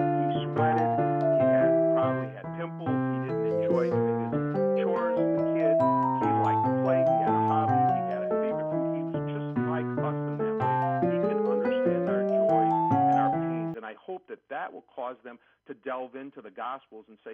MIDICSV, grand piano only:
0, 0, Header, 1, 2, 480
1, 0, Start_track
1, 0, Key_signature, 0, "major"
1, 0, Tempo, 418702
1, 641, Time_signature, 4, 2, 24, 8
1, 15752, End_track
2, 0, Start_track
2, 0, Title_t, "Grand piano"
2, 0, Program_c, 0, 0
2, 0, Note_on_c, 0, 50, 66
2, 0, Note_on_c, 0, 62, 73
2, 0, Note_on_c, 0, 65, 80
2, 316, Note_off_c, 0, 50, 0
2, 317, Note_off_c, 0, 62, 0
2, 321, Note_off_c, 0, 65, 0
2, 399, Note_on_c, 0, 50, 66
2, 402, Note_on_c, 0, 62, 57
2, 403, Note_on_c, 0, 65, 57
2, 597, Note_off_c, 0, 50, 0
2, 598, Note_off_c, 0, 62, 0
2, 599, Note_off_c, 0, 65, 0
2, 641, Note_on_c, 0, 46, 81
2, 645, Note_on_c, 0, 70, 74
2, 646, Note_on_c, 0, 58, 76
2, 1035, Note_off_c, 0, 46, 0
2, 1037, Note_off_c, 0, 58, 0
2, 1037, Note_off_c, 0, 70, 0
2, 1120, Note_on_c, 0, 50, 74
2, 1125, Note_on_c, 0, 62, 72
2, 1130, Note_on_c, 0, 65, 74
2, 1514, Note_off_c, 0, 50, 0
2, 1517, Note_off_c, 0, 62, 0
2, 1520, Note_off_c, 0, 65, 0
2, 1600, Note_on_c, 0, 48, 70
2, 1602, Note_on_c, 0, 60, 75
2, 1609, Note_on_c, 0, 72, 82
2, 1798, Note_off_c, 0, 48, 0
2, 1799, Note_off_c, 0, 60, 0
2, 1803, Note_off_c, 0, 72, 0
2, 1839, Note_on_c, 0, 52, 65
2, 1841, Note_on_c, 0, 64, 70
2, 1845, Note_on_c, 0, 67, 72
2, 2234, Note_off_c, 0, 52, 0
2, 2235, Note_off_c, 0, 64, 0
2, 2237, Note_off_c, 0, 67, 0
2, 2314, Note_on_c, 0, 48, 70
2, 2320, Note_on_c, 0, 60, 76
2, 2322, Note_on_c, 0, 72, 74
2, 2514, Note_off_c, 0, 48, 0
2, 2517, Note_off_c, 0, 60, 0
2, 2519, Note_off_c, 0, 72, 0
2, 2794, Note_on_c, 0, 52, 62
2, 2798, Note_on_c, 0, 64, 60
2, 3191, Note_off_c, 0, 52, 0
2, 3193, Note_off_c, 0, 64, 0
2, 3280, Note_on_c, 0, 48, 67
2, 3282, Note_on_c, 0, 60, 73
2, 3674, Note_off_c, 0, 48, 0
2, 3676, Note_off_c, 0, 60, 0
2, 3763, Note_on_c, 0, 52, 63
2, 3764, Note_on_c, 0, 64, 69
2, 4157, Note_off_c, 0, 52, 0
2, 4157, Note_off_c, 0, 64, 0
2, 4237, Note_on_c, 0, 53, 63
2, 4242, Note_on_c, 0, 65, 59
2, 4436, Note_off_c, 0, 53, 0
2, 4439, Note_off_c, 0, 65, 0
2, 4482, Note_on_c, 0, 46, 69
2, 4486, Note_on_c, 0, 58, 71
2, 4876, Note_off_c, 0, 46, 0
2, 4878, Note_off_c, 0, 58, 0
2, 4957, Note_on_c, 0, 50, 73
2, 4964, Note_on_c, 0, 62, 68
2, 5156, Note_off_c, 0, 50, 0
2, 5161, Note_off_c, 0, 62, 0
2, 5206, Note_on_c, 0, 55, 66
2, 5207, Note_on_c, 0, 67, 66
2, 5598, Note_off_c, 0, 55, 0
2, 5599, Note_off_c, 0, 67, 0
2, 5679, Note_on_c, 0, 58, 67
2, 5685, Note_on_c, 0, 70, 71
2, 5877, Note_off_c, 0, 58, 0
2, 5881, Note_off_c, 0, 70, 0
2, 5920, Note_on_c, 0, 52, 63
2, 5925, Note_on_c, 0, 64, 66
2, 6118, Note_off_c, 0, 52, 0
2, 6121, Note_off_c, 0, 64, 0
2, 6159, Note_on_c, 0, 52, 61
2, 6162, Note_on_c, 0, 64, 64
2, 6554, Note_off_c, 0, 52, 0
2, 6556, Note_off_c, 0, 64, 0
2, 6640, Note_on_c, 0, 48, 65
2, 6646, Note_on_c, 0, 60, 67
2, 7035, Note_off_c, 0, 48, 0
2, 7039, Note_off_c, 0, 60, 0
2, 7118, Note_on_c, 0, 45, 77
2, 7125, Note_on_c, 0, 57, 79
2, 7514, Note_off_c, 0, 45, 0
2, 7518, Note_off_c, 0, 57, 0
2, 7606, Note_on_c, 0, 48, 68
2, 7608, Note_on_c, 0, 60, 69
2, 7998, Note_off_c, 0, 48, 0
2, 7999, Note_off_c, 0, 60, 0
2, 8089, Note_on_c, 0, 52, 61
2, 8092, Note_on_c, 0, 64, 56
2, 8283, Note_off_c, 0, 52, 0
2, 8285, Note_off_c, 0, 64, 0
2, 8323, Note_on_c, 0, 45, 77
2, 8330, Note_on_c, 0, 57, 74
2, 8716, Note_off_c, 0, 45, 0
2, 8721, Note_off_c, 0, 57, 0
2, 8797, Note_on_c, 0, 48, 75
2, 8802, Note_on_c, 0, 60, 69
2, 8996, Note_off_c, 0, 48, 0
2, 8999, Note_off_c, 0, 60, 0
2, 9034, Note_on_c, 0, 54, 63
2, 9040, Note_on_c, 0, 66, 67
2, 9431, Note_off_c, 0, 54, 0
2, 9434, Note_off_c, 0, 66, 0
2, 9522, Note_on_c, 0, 57, 65
2, 9523, Note_on_c, 0, 69, 70
2, 9719, Note_off_c, 0, 57, 0
2, 9719, Note_off_c, 0, 69, 0
2, 9753, Note_on_c, 0, 51, 59
2, 9757, Note_on_c, 0, 63, 60
2, 9954, Note_off_c, 0, 51, 0
2, 9956, Note_off_c, 0, 63, 0
2, 9991, Note_on_c, 0, 52, 63
2, 9999, Note_on_c, 0, 64, 57
2, 10389, Note_off_c, 0, 52, 0
2, 10393, Note_off_c, 0, 64, 0
2, 10478, Note_on_c, 0, 50, 61
2, 10480, Note_on_c, 0, 62, 64
2, 10873, Note_off_c, 0, 50, 0
2, 10874, Note_off_c, 0, 62, 0
2, 10957, Note_on_c, 0, 47, 78
2, 10960, Note_on_c, 0, 59, 79
2, 11352, Note_off_c, 0, 47, 0
2, 11354, Note_off_c, 0, 59, 0
2, 11432, Note_on_c, 0, 50, 71
2, 11438, Note_on_c, 0, 62, 67
2, 11829, Note_off_c, 0, 50, 0
2, 11832, Note_off_c, 0, 62, 0
2, 11914, Note_on_c, 0, 57, 62
2, 11920, Note_on_c, 0, 69, 65
2, 12113, Note_off_c, 0, 57, 0
2, 12117, Note_off_c, 0, 69, 0
2, 12150, Note_on_c, 0, 48, 71
2, 12151, Note_on_c, 0, 60, 82
2, 12548, Note_off_c, 0, 48, 0
2, 12548, Note_off_c, 0, 60, 0
2, 12633, Note_on_c, 0, 53, 73
2, 12637, Note_on_c, 0, 65, 74
2, 12832, Note_off_c, 0, 53, 0
2, 12835, Note_off_c, 0, 65, 0
2, 12871, Note_on_c, 0, 56, 73
2, 12874, Note_on_c, 0, 68, 69
2, 13268, Note_off_c, 0, 56, 0
2, 13269, Note_off_c, 0, 68, 0
2, 13349, Note_on_c, 0, 59, 71
2, 13353, Note_on_c, 0, 71, 72
2, 13549, Note_off_c, 0, 59, 0
2, 13552, Note_off_c, 0, 71, 0
2, 13590, Note_on_c, 0, 53, 66
2, 13594, Note_on_c, 0, 65, 68
2, 13790, Note_off_c, 0, 53, 0
2, 13792, Note_off_c, 0, 65, 0
2, 13838, Note_on_c, 0, 67, 63
2, 13839, Note_on_c, 0, 55, 63
2, 14231, Note_off_c, 0, 67, 0
2, 14232, Note_off_c, 0, 55, 0
2, 14315, Note_on_c, 0, 52, 76
2, 14316, Note_on_c, 0, 64, 58
2, 14709, Note_off_c, 0, 52, 0
2, 14710, Note_off_c, 0, 64, 0
2, 14794, Note_on_c, 0, 49, 77
2, 14798, Note_on_c, 0, 61, 70
2, 15188, Note_off_c, 0, 49, 0
2, 15190, Note_off_c, 0, 61, 0
2, 15276, Note_on_c, 0, 52, 74
2, 15279, Note_on_c, 0, 64, 72
2, 15669, Note_off_c, 0, 52, 0
2, 15671, Note_off_c, 0, 64, 0
2, 15752, End_track
0, 0, End_of_file